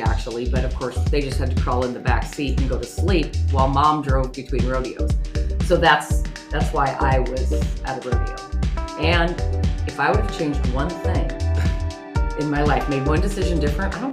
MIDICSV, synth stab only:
0, 0, Header, 1, 2, 480
1, 0, Start_track
1, 0, Tempo, 504202
1, 53, Time_signature, 4, 2, 24, 8
1, 13428, End_track
2, 0, Start_track
2, 0, Title_t, "Synth stab"
2, 0, Program_c, 0, 62
2, 45, Note_on_c, 0, 67, 71
2, 52, Note_on_c, 0, 71, 67
2, 58, Note_on_c, 0, 74, 67
2, 65, Note_on_c, 0, 78, 79
2, 876, Note_off_c, 0, 67, 0
2, 879, Note_off_c, 0, 71, 0
2, 882, Note_off_c, 0, 74, 0
2, 885, Note_off_c, 0, 78, 0
2, 909, Note_on_c, 0, 67, 100
2, 912, Note_on_c, 0, 71, 89
2, 915, Note_on_c, 0, 74, 89
2, 919, Note_on_c, 0, 78, 109
2, 1061, Note_off_c, 0, 67, 0
2, 1062, Note_off_c, 0, 71, 0
2, 1064, Note_off_c, 0, 74, 0
2, 1066, Note_off_c, 0, 78, 0
2, 1249, Note_on_c, 0, 67, 96
2, 1252, Note_on_c, 0, 71, 87
2, 1256, Note_on_c, 0, 74, 90
2, 1259, Note_on_c, 0, 78, 108
2, 1370, Note_off_c, 0, 67, 0
2, 1372, Note_off_c, 0, 71, 0
2, 1373, Note_off_c, 0, 74, 0
2, 1375, Note_off_c, 0, 78, 0
2, 1383, Note_on_c, 0, 67, 75
2, 1390, Note_on_c, 0, 71, 66
2, 1396, Note_on_c, 0, 74, 65
2, 1403, Note_on_c, 0, 78, 81
2, 1944, Note_off_c, 0, 67, 0
2, 1948, Note_off_c, 0, 71, 0
2, 1951, Note_off_c, 0, 74, 0
2, 1954, Note_off_c, 0, 78, 0
2, 1964, Note_on_c, 0, 67, 88
2, 1971, Note_on_c, 0, 71, 84
2, 1977, Note_on_c, 0, 74, 82
2, 1984, Note_on_c, 0, 78, 103
2, 2795, Note_off_c, 0, 67, 0
2, 2798, Note_off_c, 0, 71, 0
2, 2802, Note_off_c, 0, 74, 0
2, 2805, Note_off_c, 0, 78, 0
2, 2828, Note_on_c, 0, 67, 100
2, 2832, Note_on_c, 0, 71, 92
2, 2836, Note_on_c, 0, 74, 90
2, 2839, Note_on_c, 0, 78, 106
2, 3087, Note_off_c, 0, 67, 0
2, 3089, Note_off_c, 0, 71, 0
2, 3091, Note_off_c, 0, 74, 0
2, 3092, Note_off_c, 0, 78, 0
2, 3884, Note_on_c, 0, 63, 72
2, 3890, Note_on_c, 0, 67, 67
2, 3897, Note_on_c, 0, 70, 67
2, 3903, Note_on_c, 0, 74, 78
2, 4715, Note_off_c, 0, 63, 0
2, 4718, Note_off_c, 0, 67, 0
2, 4721, Note_off_c, 0, 70, 0
2, 4724, Note_off_c, 0, 74, 0
2, 4749, Note_on_c, 0, 63, 103
2, 4752, Note_on_c, 0, 67, 90
2, 4755, Note_on_c, 0, 70, 91
2, 4758, Note_on_c, 0, 74, 109
2, 4901, Note_off_c, 0, 63, 0
2, 4902, Note_off_c, 0, 67, 0
2, 4904, Note_off_c, 0, 70, 0
2, 4905, Note_off_c, 0, 74, 0
2, 5090, Note_on_c, 0, 63, 100
2, 5093, Note_on_c, 0, 67, 93
2, 5097, Note_on_c, 0, 70, 89
2, 5100, Note_on_c, 0, 74, 107
2, 5211, Note_off_c, 0, 63, 0
2, 5212, Note_off_c, 0, 67, 0
2, 5214, Note_off_c, 0, 70, 0
2, 5215, Note_off_c, 0, 74, 0
2, 5225, Note_on_c, 0, 63, 71
2, 5232, Note_on_c, 0, 67, 68
2, 5239, Note_on_c, 0, 70, 66
2, 5245, Note_on_c, 0, 74, 81
2, 5786, Note_off_c, 0, 63, 0
2, 5789, Note_off_c, 0, 67, 0
2, 5792, Note_off_c, 0, 70, 0
2, 5796, Note_off_c, 0, 74, 0
2, 5805, Note_on_c, 0, 63, 93
2, 5812, Note_on_c, 0, 67, 83
2, 5818, Note_on_c, 0, 70, 83
2, 5825, Note_on_c, 0, 74, 99
2, 6635, Note_off_c, 0, 63, 0
2, 6639, Note_off_c, 0, 67, 0
2, 6642, Note_off_c, 0, 70, 0
2, 6646, Note_off_c, 0, 74, 0
2, 6669, Note_on_c, 0, 63, 98
2, 6672, Note_on_c, 0, 67, 91
2, 6676, Note_on_c, 0, 70, 91
2, 6679, Note_on_c, 0, 74, 110
2, 6928, Note_off_c, 0, 63, 0
2, 6929, Note_off_c, 0, 67, 0
2, 6931, Note_off_c, 0, 70, 0
2, 6933, Note_off_c, 0, 74, 0
2, 7144, Note_on_c, 0, 63, 91
2, 7150, Note_on_c, 0, 67, 88
2, 7157, Note_on_c, 0, 70, 85
2, 7164, Note_on_c, 0, 74, 102
2, 7705, Note_off_c, 0, 63, 0
2, 7708, Note_off_c, 0, 67, 0
2, 7711, Note_off_c, 0, 70, 0
2, 7715, Note_off_c, 0, 74, 0
2, 7724, Note_on_c, 0, 67, 74
2, 7730, Note_on_c, 0, 71, 67
2, 7737, Note_on_c, 0, 74, 65
2, 7744, Note_on_c, 0, 78, 79
2, 8555, Note_off_c, 0, 67, 0
2, 8558, Note_off_c, 0, 71, 0
2, 8561, Note_off_c, 0, 74, 0
2, 8565, Note_off_c, 0, 78, 0
2, 8588, Note_on_c, 0, 67, 99
2, 8591, Note_on_c, 0, 71, 93
2, 8595, Note_on_c, 0, 74, 89
2, 8598, Note_on_c, 0, 78, 108
2, 8740, Note_off_c, 0, 67, 0
2, 8742, Note_off_c, 0, 71, 0
2, 8744, Note_off_c, 0, 74, 0
2, 8745, Note_off_c, 0, 78, 0
2, 8928, Note_on_c, 0, 67, 98
2, 8931, Note_on_c, 0, 71, 90
2, 8935, Note_on_c, 0, 74, 92
2, 8937, Note_on_c, 0, 78, 106
2, 9050, Note_off_c, 0, 67, 0
2, 9051, Note_off_c, 0, 71, 0
2, 9053, Note_off_c, 0, 74, 0
2, 9054, Note_off_c, 0, 78, 0
2, 9062, Note_on_c, 0, 67, 74
2, 9069, Note_on_c, 0, 71, 69
2, 9076, Note_on_c, 0, 74, 68
2, 9082, Note_on_c, 0, 78, 82
2, 9624, Note_off_c, 0, 67, 0
2, 9627, Note_off_c, 0, 71, 0
2, 9631, Note_off_c, 0, 74, 0
2, 9634, Note_off_c, 0, 78, 0
2, 9644, Note_on_c, 0, 67, 91
2, 9650, Note_on_c, 0, 71, 84
2, 9657, Note_on_c, 0, 74, 85
2, 9663, Note_on_c, 0, 78, 102
2, 10475, Note_off_c, 0, 67, 0
2, 10478, Note_off_c, 0, 71, 0
2, 10481, Note_off_c, 0, 74, 0
2, 10484, Note_off_c, 0, 78, 0
2, 10509, Note_on_c, 0, 67, 100
2, 10511, Note_on_c, 0, 71, 89
2, 10515, Note_on_c, 0, 74, 91
2, 10518, Note_on_c, 0, 78, 115
2, 10767, Note_off_c, 0, 67, 0
2, 10769, Note_off_c, 0, 71, 0
2, 10770, Note_off_c, 0, 74, 0
2, 10772, Note_off_c, 0, 78, 0
2, 11565, Note_on_c, 0, 63, 70
2, 11572, Note_on_c, 0, 67, 68
2, 11579, Note_on_c, 0, 70, 67
2, 11585, Note_on_c, 0, 74, 81
2, 12396, Note_off_c, 0, 63, 0
2, 12399, Note_off_c, 0, 67, 0
2, 12402, Note_off_c, 0, 70, 0
2, 12405, Note_off_c, 0, 74, 0
2, 12429, Note_on_c, 0, 63, 102
2, 12432, Note_on_c, 0, 67, 96
2, 12436, Note_on_c, 0, 70, 93
2, 12439, Note_on_c, 0, 74, 108
2, 12581, Note_off_c, 0, 63, 0
2, 12582, Note_off_c, 0, 67, 0
2, 12584, Note_off_c, 0, 70, 0
2, 12586, Note_off_c, 0, 74, 0
2, 12769, Note_on_c, 0, 63, 100
2, 12773, Note_on_c, 0, 67, 89
2, 12777, Note_on_c, 0, 70, 93
2, 12780, Note_on_c, 0, 74, 114
2, 12890, Note_off_c, 0, 63, 0
2, 12892, Note_off_c, 0, 67, 0
2, 12894, Note_off_c, 0, 70, 0
2, 12895, Note_off_c, 0, 74, 0
2, 12904, Note_on_c, 0, 63, 75
2, 12911, Note_on_c, 0, 67, 68
2, 12918, Note_on_c, 0, 70, 66
2, 12924, Note_on_c, 0, 74, 82
2, 13428, Note_off_c, 0, 63, 0
2, 13428, Note_off_c, 0, 67, 0
2, 13428, Note_off_c, 0, 70, 0
2, 13428, Note_off_c, 0, 74, 0
2, 13428, End_track
0, 0, End_of_file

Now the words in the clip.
actually. But of course, they just had to crawl in the back seat and go to sleep while mom drove between rodeos. So that's that's why I was at a rodeo. And if I would have changed one thing in my life, made one decision different, I don't